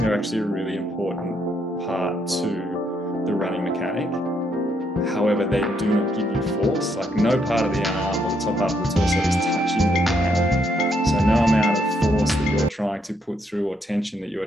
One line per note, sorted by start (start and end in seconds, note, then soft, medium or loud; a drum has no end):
0.00 2.33 D4 medium
0.00 1.25 A#4 medium
0.07 4.49 F3 medium
0.07 0.23 C4 medium
0.07 0.91 C4 medium
0.07 6.71 C4 medium
0.07 0.24 F4 medium
0.07 4.49 A4 medium
0.07 0.24 A4 medium
0.07 0.24 E5 medium
0.07 cabasa soft
0.36 cabasa medium
0.51 0.88 C4 medium
0.51 0.88 F4 medium
0.51 0.89 A4 medium
0.51 0.89 E5 medium
0.51 cabasa soft
0.63 2.30 F4 medium
0.63 cabasa soft
0.79 cabasa soft
0.91 1.16 C4 medium
0.91 1.75 C4 medium
0.91 1.16 F4 medium
0.91 1.17 A4 medium
0.91 1.17 F5 medium
0.91 cabasa medium
1.07 cabasa soft
1.19 1.44 C4 medium
1.19 1.44 F4 medium
1.19 1.47 A4 medium
1.19 1.45 A4 medium
1.19 1.45 E5 medium
1.19 clap medium
1.35 cabasa soft
1.46 1.86 C4 medium
1.46 1.87 F4 medium
1.46 2.86 A4 medium
1.46 1.87 A4 medium
1.46 1.87 F5 medium
1.46 cabasa medium
1.63 cabasa soft
1.75 2.59 C4 medium
1.75 cabasa soft
1.90 2.27 C4 medium
1.90 2.28 F4 medium
1.90 2.28 A4 medium
1.90 2.28 D5 medium
1.90 cabasa soft
2.02 4.50 D4 medium
2.02 cabasa medium
2.18 cabasa soft
2.30 2.46 C4 medium
2.30 2.46 F4 medium
2.30 3.97 F4 medium
2.30 2.46 A4 medium
2.30 2.47 D5 medium
2.30 cabasa soft
2.46 cabasa soft
2.58 3.42 C4 medium
2.58 cabasa medium
2.73 3.11 C4 medium
2.73 3.11 F4 medium
2.73 3.11 A4 medium
2.73 3.11 D5 medium
2.73 cabasa soft
2.86 3.13 A4 medium
2.86 cabasa soft
3.02 cabasa soft
3.13 3.39 C4 medium
3.13 3.39 F4 medium
3.13 4.58 A4 medium
3.13 3.39 A4 medium
3.13 3.39 E5 medium
3.13 cabasa medium
3.30 cabasa soft
3.41 3.66 C4 medium
3.41 4.25 C4 medium
3.41 3.66 F4 medium
3.41 3.67 A4 medium
3.41 3.67 D5 medium
3.41 clap medium
3.41 cabasa soft
3.58 cabasa soft
3.68 4.09 C4 medium
3.68 4.09 F4 medium
3.68 4.09 A4 medium
3.68 4.10 E5 medium
3.68 cabasa medium
3.86 cabasa soft
3.97 6.50 F4 medium
3.97 cabasa soft
4.12 4.49 C4 medium
4.12 4.50 F4 medium
4.12 4.50 A4 medium
4.12 4.50 D5 medium
4.12 cabasa soft
4.25 5.08 C4 medium
4.25 cabasa medium
4.41 cabasa soft
4.51 6.73 G3 medium
4.51 4.68 A#3 medium
4.51 4.68 E4 medium
4.51 6.73 E4 medium
4.51 4.68 G4 medium
4.51 4.80 A#4 medium
4.51 6.73 A#4 medium
4.51 4.69 C5 medium
4.51 cabasa soft
4.69 cabasa soft
4.80 6.18 A#4 medium
4.80 cabasa medium
4.95 5.33 A#3 medium
4.95 5.33 E4 medium
4.95 5.33 G4 medium
4.95 5.34 C5 medium
4.95 high conga medium
4.95 cabasa soft
5.08 5.91 C4 medium
5.08 cabasa soft
5.24 cabasa soft
5.35 5.60 A#3 medium
5.35 5.61 E4 medium
5.35 5.61 G4 medium
5.35 5.61 D5 medium
5.35 cabasa medium
5.52 low conga medium
5.52 cabasa soft
5.62 5.88 A#3 medium
5.62 5.88 E4 medium
5.62 7.99 G4 medium
5.62 5.89 G4 medium
5.62 5.89 C5 medium
5.62 clap medium
5.62 cabasa soft
5.80 high conga medium
5.80 cabasa soft
5.90 6.31 A#3 medium
5.90 8.92 C4 medium
5.90 6.31 E4 medium
5.90 6.31 G4 medium
5.90 6.32 D5 medium
5.90 cabasa medium
6.08 cabasa soft
6.19 6.47 A#4 medium
6.19 cabasa soft
6.34 6.71 A#3 medium
6.34 6.72 E4 medium
6.34 6.72 G4 medium
6.34 6.72 C5 medium
6.34 low conga medium
6.34 cabasa soft
6.46 7.36 A#4 medium
6.46 high conga medium
6.46 cabasa medium
6.63 low conga medium
6.63 cabasa soft
6.73 8.95 D2 medium
6.73 6.90 D3 medium
6.73 8.95 F3 medium
6.73 6.90 A#3 medium
6.73 8.95 A#3 medium
6.73 8.95 D4 medium
6.73 7.58 D4 medium
6.73 6.90 F4 medium
6.73 6.90 A4 medium
6.73 6.91 D5 medium
6.73 8.95 A5 medium
6.73 cabasa soft
6.91 cabasa soft
7.03 cabasa medium
7.17 7.54 D3 medium
7.17 7.55 A#3 medium
7.17 7.55 F4 medium
7.17 7.55 A4 medium
7.17 7.55 D5 medium
7.17 high conga medium
7.17 cabasa soft
7.30 7.92 A4 medium
7.30 cabasa soft
7.46 cabasa soft
7.58 7.83 D3 medium
7.58 7.83 A#3 medium
7.58 8.69 D4 medium
7.58 7.83 F4 medium
7.58 7.84 A4 medium
7.58 7.84 F5 medium
7.58 cabasa medium
7.74 low conga medium
7.74 cabasa soft
7.85 8.10 D3 medium
7.85 8.10 A#3 medium
7.85 8.11 F4 medium
7.85 8.11 A4 medium
7.85 8.47 A#4 medium
7.85 8.11 D5 medium
7.85 clap medium
7.85 cabasa soft
8.02 high conga medium
8.02 cabasa soft
8.12 8.53 D3 medium
8.12 8.53 A#3 medium
8.12 8.53 F4 medium
8.12 10.66 F4 medium
8.12 8.54 F5 medium
8.12 8.54 A5 medium
8.12 cabasa medium
8.30 cabasa soft
8.41 10.61 A4 medium
8.41 cabasa soft
8.56 8.68 D3 medium
8.56 8.68 A#3 medium
8.56 8.69 F4 medium
8.56 8.69 A4 medium
8.56 8.69 F5 medium
8.56 cabasa soft
8.69 11.49 D4 medium
8.69 high conga medium
8.69 cabasa medium
8.85 low conga medium
8.85 cabasa soft
8.95 9.19 F2 loud
8.95 9.12 F3 medium
8.95 12.69 A3 medium
8.95 12.69 C4 medium
8.95 9.12 C4 medium
8.95 9.13 E4 medium
8.95 10.89 A4 medium
8.95 9.13 A4 medium
8.95 10.10 G5 loud
8.95 kick loud
8.95 crash loud
8.95 cabasa soft
9.12 cabasa soft
9.12 claves medium
9.24 9.37 F2 medium
9.24 cabasa medium
9.39 9.76 F3 medium
9.39 9.77 C4 medium
9.39 9.77 E4 medium
9.39 9.77 A4 loud
9.39 cabasa soft
9.52 cabasa soft
9.68 cabasa soft
9.79 10.46 F2 loud
9.79 10.05 F3 medium
9.79 10.05 C4 medium
9.79 10.05 E4 medium
9.79 10.05 C5 medium
9.79 cabasa medium
9.96 cabasa soft
9.96 claves medium
10.07 10.32 F3 medium
10.07 10.33 C4 medium
10.07 10.33 E4 medium
10.07 10.33 A4 medium
10.07 10.93 F5 loud
10.07 kick loud
10.07 clap medium
10.07 cabasa soft
10.24 cabasa soft
10.34 10.76 E3 medium
10.34 10.75 F3 medium
10.34 10.75 C4 medium
10.34 10.76 C5 loud
10.34 cabasa medium
10.52 10.61 C2 medium
10.52 cabasa soft
10.64 cabasa soft
10.78 11.16 F3 medium
10.78 11.16 C4 medium
10.78 11.16 D4 medium
10.78 11.17 A4 loud
10.78 cabasa soft
10.78 claves medium
10.91 12.69 D4 medium
10.91 12.69 A4 medium
10.91 12.58 A5 loud
10.91 cabasa medium
11.07 11.16 D2 loud
11.07 cabasa soft
11.18 11.41 D2 loud
11.18 11.34 F3 medium
11.18 11.35 C4 medium
11.18 11.35 D4 medium
11.18 11.35 A4 loud
11.18 kick loud
11.18 cabasa soft
11.35 cabasa soft
11.47 11.59 D2 medium
11.47 cabasa medium
11.62 11.99 F3 loud
11.62 12.00 C4 medium
11.62 12.00 D4 medium
11.62 12.00 A4 loud
11.62 cabasa soft
11.62 claves medium
11.75 cabasa soft
11.91 cabasa soft
12.02 12.68 D2 loud
12.02 12.27 F3 medium
12.02 12.27 C4 medium
12.02 12.28 D4 medium
12.02 12.28 C5 medium
12.02 kick loud
12.02 cabasa medium
12.19 cabasa soft
12.30 12.55 F3 medium
12.30 12.55 C4 medium
12.30 12.56 D4 medium
12.30 12.56 A4 medium
12.30 kick loud
12.30 clap medium
12.30 cabasa soft
12.46 cabasa soft
12.46 claves medium
12.57 12.69 F3 medium
12.57 12.69 C4 medium
12.57 12.69 D4 medium
12.57 12.69 C5 loud
12.57 cabasa medium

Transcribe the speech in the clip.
They're actually a really important part to the running mechanic. However, they do not give you force. Like no part of the arm or the top half of the torso is touching the ground. So no amount of force that you're trying to put through or tension that you're